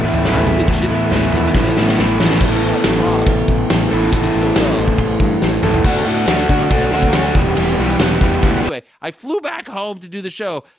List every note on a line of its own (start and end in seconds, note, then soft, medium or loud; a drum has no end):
0.04 0.24 A1 medium
0.04 0.25 A2 medium
0.04 0.26 E3 medium
0.04 0.26 A3 medium
0.04 0.27 B3 loud
0.04 0.28 E4 loud
0.14 floor tom medium
0.25 0.46 A1 loud
0.25 0.47 A2 loud
0.25 0.47 E3 loud
0.25 0.47 A3 loud
0.25 0.48 B3 loud
0.25 0.48 E4 loud
0.25 snare medium
0.35 floor tom medium
0.47 0.67 A1 medium
0.47 0.66 A2 medium
0.47 0.67 E3 medium
0.47 0.67 A3 medium
0.47 0.68 B3 medium
0.47 0.68 E4 medium
0.47 floor tom medium
0.47 mid tom medium
0.68 0.88 A1 loud
0.68 0.88 A2 loud
0.68 0.89 E3 loud
0.68 0.89 A3 loud
0.68 0.89 B3 loud
0.68 0.89 E4 loud
0.68 kick loud
0.68 floor tom medium
0.89 1.10 A1 medium
0.89 1.11 A2 medium
0.89 1.11 E3 medium
0.89 1.12 A3 medium
0.89 1.12 B3 medium
0.89 1.12 E4 loud
1.11 1.32 A1 medium
1.11 1.32 A2 medium
1.11 1.33 E3 loud
1.11 1.33 A3 loud
1.11 1.33 B3 loud
1.11 1.34 E4 loud
1.11 snare medium
1.11 floor tom medium
1.32 1.54 E2 medium
1.32 1.55 A2 medium
1.32 1.55 E3 medium
1.32 1.56 A3 medium
1.32 1.56 B3 medium
1.32 1.56 E4 medium
1.32 floor tom medium
1.32 mid tom medium
1.55 1.75 A1 loud
1.55 1.76 A2 medium
1.55 1.77 E3 loud
1.55 1.77 A3 loud
1.55 1.78 B3 medium
1.55 1.78 E4 loud
1.55 kick loud
1.55 snare medium
1.77 1.97 A1 medium
1.77 1.99 A2 medium
1.77 1.99 E3 medium
1.77 1.99 A3 medium
1.77 2.00 B3 medium
1.77 2.00 E4 medium
1.77 snare medium
1.88 snare medium
1.98 2.18 A1 medium
1.98 2.20 A2 medium
1.98 2.20 E3 loud
1.98 2.20 A3 loud
1.98 2.21 B3 loud
1.98 2.21 E4 loud
1.98 snare medium
2.20 2.40 A1 medium
2.20 2.40 A2 medium
2.20 2.40 E3 medium
2.20 2.40 A3 medium
2.20 2.41 B3 loud
2.20 2.41 E4 medium
2.20 snare loud
2.30 snare medium
2.41 2.72 A1 medium
2.41 3.91 A2 loud
2.41 3.91 E3 loud
2.41 3.91 B3 loud
2.41 3.90 E4 loud
2.41 3.91 A4 loud
2.41 kick loud
2.41 crash loud
2.84 3.00 A1 medium
2.84 snare loud
2.84 ride bell medium
3.07 3.21 A1 medium
3.26 3.42 A1 medium
3.26 kick loud
3.26 ride bell medium
3.48 3.64 A1 medium
3.48 kick medium
3.70 3.86 A1 medium
3.70 snare loud
3.70 ride bell medium
3.91 4.08 A1 medium
3.91 4.11 A2 medium
3.91 4.12 E3 medium
3.91 4.12 B3 medium
3.91 4.12 E4 medium
3.91 4.14 A4 medium
4.12 4.28 A1 loud
4.12 5.62 A2 loud
4.12 5.62 E3 loud
4.12 5.62 B3 loud
4.12 5.63 E4 loud
4.12 5.62 A4 loud
4.12 kick loud
4.12 ride bell medium
4.35 4.50 A1 medium
4.56 4.72 A1 medium
4.56 snare loud
4.56 ride bell medium
4.78 4.93 A1 medium
4.88 kick medium
4.98 5.14 A1 medium
4.98 kick loud
4.98 ride bell medium
5.20 5.36 G2 medium
5.20 kick medium
5.42 5.58 A1 medium
5.42 snare medium
5.63 5.79 A1 medium
5.63 5.85 A2 medium
5.63 5.84 E3 medium
5.63 5.84 B3 medium
5.63 5.84 E4 medium
5.63 5.84 A4 medium
5.63 mid tom medium
5.74 floor tom medium
5.84 6.02 D2 loud
5.84 6.05 D3 medium
5.84 6.05 A3 loud
5.84 6.07 D4 loud
5.84 6.06 F#4 loud
5.84 kick loud
5.84 crash loud
6.06 6.24 A2 medium
6.06 6.26 D3 medium
6.06 6.27 A3 loud
6.06 6.28 D4 medium
6.06 6.28 F#4 medium
6.27 6.45 D2 medium
6.27 6.49 D3 medium
6.27 6.49 A3 medium
6.27 6.50 D4 medium
6.27 6.50 F#4 loud
6.27 snare loud
6.27 ride bell medium
6.49 6.67 D3 medium
6.49 6.68 D3 medium
6.49 6.69 A3 medium
6.49 6.69 D4 medium
6.49 6.70 F#4 loud
6.49 kick medium
6.70 6.88 B1 loud
6.70 6.90 D3 loud
6.70 6.91 A3 loud
6.70 6.91 D4 loud
6.70 6.92 F#4 loud
6.70 kick loud
6.70 ride bell medium
6.91 7.09 D2 medium
6.91 7.12 D3 medium
6.91 7.12 A3 medium
6.91 7.12 D4 loud
6.91 7.13 F#4 loud
6.91 snare soft
7.03 kick medium
7.13 7.31 D2 medium
7.13 7.34 D3 medium
7.13 7.34 A3 medium
7.13 7.34 D4 medium
7.13 7.34 F#4 medium
7.13 snare loud
7.13 ride bell medium
7.35 7.53 E1 medium
7.35 7.55 E2 loud
7.35 7.56 B2 medium
7.35 7.57 E3 loud
7.35 7.57 G3 loud
7.35 7.57 B3 loud
7.35 7.58 G4 loud
7.35 kick loud
7.56 7.75 E1 loud
7.56 7.77 E2 loud
7.56 7.78 B2 medium
7.56 7.79 E3 loud
7.56 7.79 G3 loud
7.56 7.78 B3 loud
7.56 7.80 G4 loud
7.56 ride bell medium
7.78 7.96 B1 medium
7.78 7.98 E2 medium
7.78 7.98 B2 medium
7.78 8.00 E3 medium
7.78 8.00 G3 medium
7.78 8.00 B3 medium
7.78 8.01 G4 loud
7.99 8.17 E1 loud
7.99 8.20 E2 medium
7.99 8.20 B2 medium
7.99 8.22 E3 medium
7.99 8.22 G3 loud
7.99 8.22 B3 medium
7.99 8.23 G4 medium
7.99 snare loud
7.99 ride bell medium
8.21 8.42 E2 medium
8.21 8.38 E2 medium
8.21 8.42 B2 medium
8.21 8.42 E3 loud
8.21 8.43 G3 medium
8.21 8.42 B3 medium
8.21 8.44 G4 medium
8.21 kick medium
8.43 8.60 D2 loud
8.43 8.63 E2 medium
8.43 8.64 B2 loud
8.43 8.63 E3 loud
8.43 8.65 G3 loud
8.43 8.64 B3 loud
8.43 8.66 G4 loud
8.43 kick loud
8.43 ride bell medium
8.64 8.69 E1 medium
8.64 8.69 E2 medium
8.64 8.69 B2 medium
8.64 8.69 E3 loud
8.64 8.69 G3 medium
8.64 8.69 B3 medium
8.64 8.69 G4 medium
8.64 snare soft